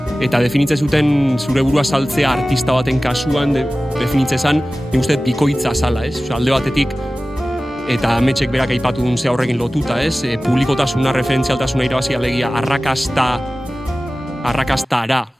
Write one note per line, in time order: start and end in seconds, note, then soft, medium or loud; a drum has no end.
0.00 0.28 D#4 medium
0.06 0.44 D#2 medium
0.06 0.85 D#3 medium
0.06 0.23 G3 medium
0.06 0.23 A#3 medium
0.06 0.24 D4 medium
0.06 kick medium
0.06 cross-stick medium
0.06 closed hi-hat soft
0.06 shaker medium
0.26 0.64 G3 medium
0.26 0.64 A#3 medium
0.26 0.64 D4 medium
0.26 closed hi-hat soft
0.26 shaker soft
0.46 0.84 D#2 medium
0.46 closed hi-hat soft
0.67 1.25 G3 medium
0.67 1.25 A#3 medium
0.67 1.25 D4 medium
0.67 kick soft
0.67 closed hi-hat soft
0.67 shaker medium
0.87 1.44 A#1 loud
0.87 1.67 A#2 medium
0.87 1.13 D4 medium
0.87 kick medium
0.87 cross-stick soft
0.87 closed hi-hat soft
0.87 shaker medium
1.08 1.50 D#4 medium
1.08 closed hi-hat soft
1.08 shaker soft
1.28 1.67 G3 soft
1.28 1.67 A#3 soft
1.28 1.67 D4 medium
1.28 closed hi-hat soft
1.48 1.68 D2 medium
1.48 kick soft
1.48 cross-stick medium
1.48 closed hi-hat soft
1.48 shaker medium
1.68 2.06 C2 medium
1.68 2.48 C3 medium
1.68 1.85 G3 medium
1.68 1.86 A#3 medium
1.68 1.86 D#4 medium
1.68 kick medium
1.68 closed hi-hat soft
1.68 shaker medium
1.88 2.26 G3 medium
1.88 2.26 A#3 medium
1.88 2.27 D#4 medium
1.88 closed hi-hat soft
1.88 shaker soft
2.08 2.47 A#1 medium
2.08 cross-stick medium
2.08 closed hi-hat soft
2.08 shaker medium
2.12 2.30 F4 medium
2.29 2.87 A3 medium
2.29 2.87 C#4 medium
2.29 2.87 D#4 medium
2.29 2.68 F#4 loud
2.29 kick soft
2.29 closed hi-hat soft
2.29 shaker medium
2.49 3.07 B1 loud
2.49 3.28 B2 medium
2.49 kick medium
2.49 closed hi-hat soft
2.49 shaker medium
2.70 closed hi-hat soft
2.70 shaker soft
2.89 3.17 A3 soft
2.89 3.17 C#4 soft
2.89 3.17 D#4 medium
2.89 cross-stick medium
2.89 closed hi-hat soft
3.10 3.31 B1 medium
3.10 3.36 B3 medium
3.10 kick soft
3.10 closed hi-hat soft
3.10 shaker medium
3.29 3.69 A#1 loud
3.29 4.09 A#3 medium
3.29 3.47 D4 medium
3.29 3.47 A4 medium
3.29 3.48 C5 medium
3.29 kick medium
3.29 cross-stick medium
3.29 closed hi-hat soft
3.29 shaker medium
3.35 3.53 A3 medium
3.49 3.88 D4 medium
3.49 3.88 A4 medium
3.49 3.88 C5 medium
3.49 closed hi-hat soft
3.49 shaker soft
3.54 3.76 A#3 medium
3.71 4.09 A#1 medium
3.71 closed hi-hat soft
3.71 shaker medium
3.75 3.94 C4 medium
3.90 4.49 D4 soft
3.90 4.49 A4 medium
3.90 4.49 C5 medium
3.90 kick soft
3.90 closed hi-hat soft
3.90 shaker medium
3.95 4.16 D4 loud
4.11 4.69 F2 loud
4.11 4.91 F3 medium
4.11 kick medium
4.11 cross-stick medium
4.11 closed hi-hat soft
4.11 shaker medium
4.15 4.74 C4 medium
4.31 closed hi-hat soft
4.31 shaker soft
4.51 4.91 D4 medium
4.51 4.91 A4 medium
4.51 4.91 C5 medium
4.51 closed hi-hat soft
4.72 4.92 A#1 medium
4.72 kick soft
4.72 cross-stick medium
4.72 closed hi-hat soft
4.72 shaker medium
4.92 5.31 A1 medium
4.92 5.72 A3 medium
4.92 5.05 D#4 medium
4.92 5.05 G4 medium
4.92 5.05 C5 medium
4.92 kick medium
4.92 closed hi-hat soft
4.92 shaker medium
5.13 5.50 D#4 medium
5.13 5.50 G4 medium
5.13 5.51 C5 medium
5.13 closed hi-hat soft
5.13 shaker soft
5.33 5.71 C2 loud
5.33 cross-stick medium
5.33 closed hi-hat soft
5.53 6.11 C4 medium
5.53 6.11 F#4 medium
5.53 6.11 A4 medium
5.53 kick soft
5.53 closed hi-hat soft
5.53 shaker medium
5.73 6.31 D2 loud
5.73 6.53 D3 medium
5.73 kick medium
5.73 closed hi-hat soft
5.73 shaker medium
5.94 closed hi-hat soft
5.94 shaker soft
6.14 6.54 C4 medium
6.14 6.54 F#4 soft
6.14 6.54 A4 medium
6.14 cross-stick medium
6.14 closed hi-hat soft
6.14 shaker medium
6.35 6.44 D2 medium
6.35 kick soft
6.35 closed hi-hat soft
6.35 shaker medium
6.55 6.65 G1 medium
6.55 7.34 G3 medium
6.55 7.10 A#3 soft
6.55 6.81 D4 medium
6.55 7.10 F4 medium
6.55 7.10 A4 medium
6.55 kick medium
6.55 cross-stick soft
6.55 closed hi-hat soft
6.55 shaker medium
6.74 7.32 G1 medium
6.74 closed hi-hat soft
6.74 shaker soft
6.79 6.97 C4 medium
6.96 7.20 C4 medium
6.96 closed hi-hat soft
7.16 7.41 D4 medium
7.16 kick soft
7.16 closed hi-hat soft
7.16 shaker medium
7.36 7.99 D2 medium
7.36 8.16 D3 soft
7.36 7.74 A#3 medium
7.36 7.74 F4 soft
7.36 7.61 F4 loud
7.36 7.74 A4 medium
7.36 kick soft
7.36 cross-stick soft
7.36 closed hi-hat soft
7.36 shaker medium
7.57 8.02 D4 loud
7.57 closed hi-hat soft
7.57 shaker soft
7.78 7.95 A#3 soft
7.78 7.95 F4 soft
7.78 7.95 A4 soft
7.78 closed hi-hat soft
7.97 8.17 G1 medium
7.97 8.55 G3 soft
7.97 8.56 C#4 soft
7.97 8.40 C#4 medium
7.97 kick soft
7.97 cross-stick medium
7.97 closed hi-hat soft
7.97 shaker medium
8.18 8.27 A1 medium
8.18 8.97 A2 medium
8.18 kick medium
8.18 closed hi-hat soft
8.18 shaker medium
8.38 8.95 A1 medium
8.38 closed hi-hat soft
8.38 shaker soft
8.42 9.17 C#4 medium
8.58 9.37 G3 soft
8.58 9.37 A#3 medium
8.58 9.37 C#4 medium
8.58 cross-stick medium
8.58 closed hi-hat soft
8.58 shaker medium
8.79 kick soft
8.79 closed hi-hat soft
8.79 shaker medium
8.98 9.61 E2 medium
8.98 9.78 E3 medium
8.98 kick soft
8.98 closed hi-hat soft
8.98 shaker medium
9.20 closed hi-hat soft
9.20 shaker soft
9.39 9.77 G3 soft
9.39 9.77 A#3 soft
9.39 9.77 C#4 medium
9.39 cross-stick soft
9.39 closed hi-hat soft
9.39 shaker medium
9.60 9.79 C#2 medium
9.60 kick soft
9.60 closed hi-hat soft
9.60 shaker medium
9.80 9.90 D2 medium
9.80 10.59 D3 soft
9.80 10.38 A3 soft
9.80 10.38 C4 medium
9.80 10.38 F4 medium
9.80 kick medium
9.80 cross-stick medium
9.80 closed hi-hat soft
9.80 shaker medium
9.85 10.06 C4 medium
10.00 10.57 D2 loud
10.00 closed hi-hat soft
10.00 shaker soft
10.05 10.26 D4 medium
10.22 10.43 D#4 medium
10.22 closed hi-hat soft
10.41 10.79 A3 medium
10.41 10.79 C4 soft
10.41 10.79 F4 medium
10.41 10.66 F4 loud
10.41 kick soft
10.41 closed hi-hat soft
10.41 shaker medium
10.61 11.23 A1 medium
10.61 11.41 A2 medium
10.61 10.86 G4 loud
10.61 kick soft
10.61 cross-stick medium
10.61 closed hi-hat soft
10.61 shaker medium
10.81 11.19 A3 medium
10.81 11.19 C4 medium
10.81 11.19 F4 medium
10.81 11.03 F4 medium
10.81 closed hi-hat soft
10.81 shaker soft
11.02 11.23 F4 medium
11.02 closed hi-hat soft
11.02 shaker medium
11.22 11.42 C2 medium
11.22 12.00 C#4 medium
11.22 11.68 F4 medium
11.22 12.01 G#4 medium
11.22 12.01 C5 medium
11.22 kick soft
11.22 cross-stick medium
11.22 closed hi-hat soft
11.22 shaker medium
11.42 11.52 A#1 medium
11.42 12.22 A#3 medium
11.42 kick soft
11.42 closed hi-hat soft
11.42 shaker medium
11.63 12.20 A#1 medium
11.63 12.86 C#4 medium
11.63 closed hi-hat soft
11.63 shaker soft
11.83 cross-stick medium
11.83 closed hi-hat soft
12.03 12.41 C#4 soft
12.03 12.41 G4 soft
12.03 12.42 C5 medium
12.03 kick soft
12.03 closed hi-hat soft
12.03 shaker medium
12.23 12.81 D#2 medium
12.23 13.03 D#3 medium
12.23 kick soft
12.23 closed hi-hat soft
12.23 shaker medium
12.43 13.01 C#4 medium
12.43 13.02 G4 medium
12.43 13.02 C5 medium
12.43 closed hi-hat soft
12.43 shaker soft
12.64 cross-stick medium
12.64 closed hi-hat soft
12.85 13.04 D#2 medium
12.85 kick soft
12.85 closed hi-hat soft
12.85 shaker medium
13.05 13.15 G#1 medium
13.05 13.84 G#2 medium
13.05 13.63 F3 medium
13.05 13.63 A#3 soft
13.05 13.63 C4 medium
13.05 13.29 D4 medium
13.05 kick medium
13.05 cross-stick medium
13.05 closed hi-hat soft
13.05 shaker medium
13.25 13.83 G#1 medium
13.25 13.67 C4 medium
13.25 closed hi-hat soft
13.25 shaker soft
13.45 closed hi-hat soft
13.66 14.24 F3 soft
13.66 14.24 A#3 soft
13.66 14.24 C4 medium
13.66 13.86 D4 medium
13.66 kick soft
13.66 closed hi-hat soft
13.66 shaker medium
13.85 14.49 D#2 medium
13.85 14.65 D#3 soft
13.85 14.10 F4 medium
13.85 kick soft
13.85 cross-stick soft
13.85 closed hi-hat soft
13.85 shaker medium
14.06 14.51 D4 medium
14.06 closed hi-hat soft
14.06 shaker soft
14.27 14.64 F3 soft
14.27 14.64 A#3 soft
14.27 14.64 C4 medium
14.27 closed hi-hat soft
14.47 14.66 G#1 medium
14.47 14.68 C4 medium
14.47 kick soft
14.47 cross-stick soft
14.47 closed hi-hat soft
14.47 shaker medium
14.67 14.77 A1 medium
14.67 14.85 A2 medium
14.67 14.85 G3 medium
14.67 14.85 C4 soft
14.67 14.85 C4 medium
14.67 14.85 D#4 medium
14.67 kick medium
14.67 closed hi-hat soft
14.67 shaker medium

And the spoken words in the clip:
eta definitze zuten zure burua saltzea artista baten kasuan, de, definitze zan, nik uste bikoitza zala, ez? Osa, alde batetik, eta ametxek berak aipatu dun ze horrekin lotuta, ez? E, publikotasuna, referentzialtasuna irabazi alegia, arrakasta, arrakastara,